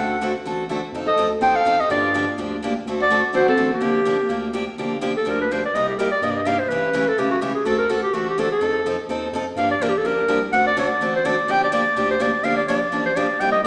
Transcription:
Already playing: D2 D3 A4 F#5
0.00 A3 C4 F#4 A4
0.21 D3 A3 C4 F#4 A4
0.45 A1 D3 A3 C4 F#4 A4
0.69 D3 A3 C4 F#4 A4
0.92 F2 F3 C4 D#4 A4
1.06 A4 D#5
1.16 D2 F3 C4 D#4 A4
1.40 D#2 F3 C4 D#4 A4 C5 G5
1.56 A4 F5
1.65 F2 F3 C4 D#4 A4
1.80 G4 D#5
1.89 G2 D3 F3 A#3 D4 F4 G4 D5
2.14 D3 F3 A#3 D4 G4
2.38 D2 D3 F3 A#3 D4 G4
2.62 D3 F3 A#3 D4 G4
2.85 D2 D3 A3 C4 F#4 A4
3.00 F#4 D5
3.10 D3 A3 C4 F#4 A4
3.33 A#1 D3 A3 C4 F#4 A4 C5
3.48 C4 A4
3.57 A1 D3 A3 C4 F#4 A4
3.72 A#3 G4
3.80 G1 D3 F3 A#3 D4 G4
4.05 D3 F3 A#3 D4 G4
4.29 D2 D3 F3 A#3 D4 G4
4.53 D3 F3 A#3 D4 G4
4.77 G1 D3 F3 A#3 D4 G4
5.01 D3 F3 A#3 D4 G4
5.17 A4
5.25 D2 D3 F3 A#3 D4 G4
5.30 A#4
5.41 B4
5.51 D3 F3 A#3 D4 G4 C5
5.66 D5
5.73 C2 C3 G3 A#3 D#4 G4 D#5
5.89 G4
5.98 C3 G3 A#3 D#4 G4 A#4
6.11 D5
6.21 G2 C3 G3 A#3 D#4 G4 D#5
6.31 D5
6.36 D#5
6.45 C3 G3 A#3 D#4 G4 F5
6.59 C5
6.68 A1 C#3 E3 A3 C#4 G4 B4
6.93 C#3 E3 A3 C#4 G4
7.08 A4
7.17 E1 C#3 E3 A3 C#4 G4
7.31 F#4
7.41 C#3 E3 A3 C#4 G4
7.55 G#4
7.65 D2 D3 A3 C4 F#4 A4
7.78 A#4
7.89 D3 A3 C4 F#4 A4
8.03 G4
8.13 A1 D3 A3 C4 F#4 A4
8.29 G4
8.38 D3 A3 C4 F#4 A4
8.52 A4
8.61 F2 F3 C4 D#4 A4
8.86 F3 C4 D#4 A4
9.08 D#2 F3 C4 D#4 A4
9.32 F2 F3 C4 D#4 A4
9.56 G2 D3 F3 A#3 D4 G4 F5
9.71 D5
9.80 A1 D3 F3 A#3 D4 G4 A#4
9.89 G4
9.98 A4
10.03 A#1 D3 F3 A#3 D4 G4 A#4
10.27 C2 D3 F3 A#3 D4 G4
10.52 D2 D3 A3 C4 F#4 A4 F#5
10.67 D5
10.77 D3 A3 C4 F#4 A4 D5
10.99 A1 D3 A3 C4 F#4 A4
11.16 C5
11.25 D3 A3 C4 F#4 A4 D5
11.47 G1 D3 F3 A#3 D4 G4
11.51 G5
11.64 D5
11.72 D3 F3 A#3 D4 G4 D5
11.95 D2 D3 F3 A#3 D4 G4
12.11 C5
12.20 D3 F3 A#3 D4 G4 D5
12.43 G1 D3 F3 A#3 D4 G4 F5
12.57 D5
12.68 A#1 D3 F3 A#3 D4 G4 D5
12.92 A1 D3 F3 A#3 D4 G4
13.06 C5
13.16 A#1 D3 F3 A#3 D4 G4 D5
13.29 A#1
13.40 C2 C3 G3 A#3 D#4 G4 G5
13.52 D#5

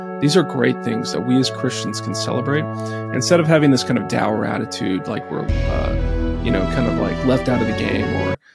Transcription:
Already playing: F#3 A4
0.04 A4 C#5 F#5
0.22 A4 C#5 F#5
0.39 A4 C#5 F#5
0.57 A4 C#5 F#5
0.74 A4 C#5 F#5
0.90 A4 C#5 F#5
1.06 A4 C#5 F#5
1.24 A4 C#5 F#5
1.39 A2 A4 C#5 E5
1.57 A4 C#5 E5
1.72 A4 C#5 E5
1.90 A4 C#5 E5
2.07 A4 C#5 E5
2.23 A4 C#5 E5
2.40 A4 C#5 E5
2.58 A4 C#5 E5
2.74 A4 C#5 E5
2.90 A4 C#5 E5
3.07 A4 C#5 E5
3.24 A4 C#5 E5
3.41 F#2 A4 C#5 F#5
3.58 A4 C#5 F#5
3.76 A4 C#5 F#5
3.92 A4 C#5 F#5
4.11 A4 C#5 F#5
4.28 A4 C#5 F#5
4.45 A4 C#5 F#5
4.62 A4 C#5 F#5
4.78 A4 C#5 F#5
4.96 A4 C#5 F#5
5.13 A4 C#5 F#5
5.31 A4 C#5 F#5
5.48 E2 B3 E4 B4 C#5, concert bass drum, crash
5.67 B3 E4 G4 E5
5.83 B3 E4 B4
5.98 B3 E4 B4
6.03 G4 E5
6.16 B3 E4 B4
6.34 B3 E4 G4 E5
6.48 B3 E4 B4 E5
6.66 B3 E4 G4 E5
6.83 B3 E4 B4
6.99 B3 E4 G4 D5 E5
7.15 B3 E4 B4
7.33 B3 E4 G4 E5
7.48 F#2 F#3 C#4 A4 C#5
7.67 A3 F#4 C#5
7.84 F#3 C#4 E4 A4
8.00 A3 F#4 C#5
8.17 F#3 C#4 A4 B4

